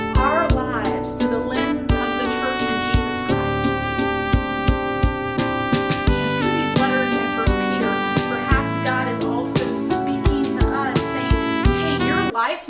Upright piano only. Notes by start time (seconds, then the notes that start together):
Already playing: D2 A2 A3 D4 G4 F#5
0.15 A3 D4 G4
0.50 B1 F#2 B3 D4 A4
0.84 B3 D4 A4
1.20 B3 D4 B4
1.55 B3 D4 A4
1.89 B3 D4 A4
2.24 B3 D4 A4
2.59 B3 D4 A4
2.94 B3 D4 A4
3.29 D2 A2 C4 D4 G4
3.64 C4 D4 G4
3.98 C4 D4 G4
4.33 C4 D4 G4
4.68 C4 D4 G4
5.02 C4 D4 G4
5.37 C4 D4 E4
5.72 C4 D4 G4
6.07 G2 D3 B3 D4 G4
6.42 B3 D4 G4
6.77 B3 D4 G4
7.11 B3 D4 G4
7.46 G3 B3 D4
7.80 B3 D4 A4
8.16 B3 D4 G4
8.50 A2 E3 C#4 E4 A4
9.20 C#4 E4 A4
9.55 C#4 E4 G4
9.89 C#4 E4 F#4
10.24 C#4 E4 G4
10.60 C#4 E4 A4
10.95 C#4 E4 A4
11.30 C#4 E4 A4
11.66 E2 B2 B3 E4 G4
12.00 G3 B3 E4